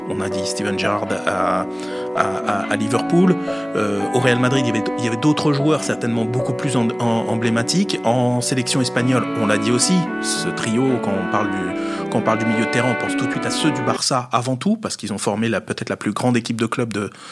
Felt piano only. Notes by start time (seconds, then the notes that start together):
Already playing: G2 B3 E4 B4
0.06 F#4
0.31 B4 D5
0.58 F#4
0.84 B1 E5
1.10 B3
1.37 D4 D5
1.63 F#4
1.91 B4
2.16 F#4 E5
2.42 A2
2.69 C#4
2.94 E3 F#5
3.22 A4
3.47 C#5 E5
3.74 A4
4.00 G2 G5
4.27 B3
4.53 D4 D5
4.79 B4
5.05 D4
5.32 B4
5.59 G2 E5
5.86 B3
6.12 F#4
6.39 B4 C#5
6.67 F#4
6.95 B4
7.23 B1 B4
7.52 D4
7.81 F#4
8.09 B4
8.38 D5
8.69 B4
8.99 A1
9.27 A4
9.54 E4
9.82 D4
10.09 E4
10.36 E2
10.63 A1
10.89 A4
11.15 E4
11.42 D4
11.69 E4
11.98 E2
12.26 B1
12.53 A4
12.80 D4
13.07 C#4
13.34 D4
13.61 F#2
13.88 B1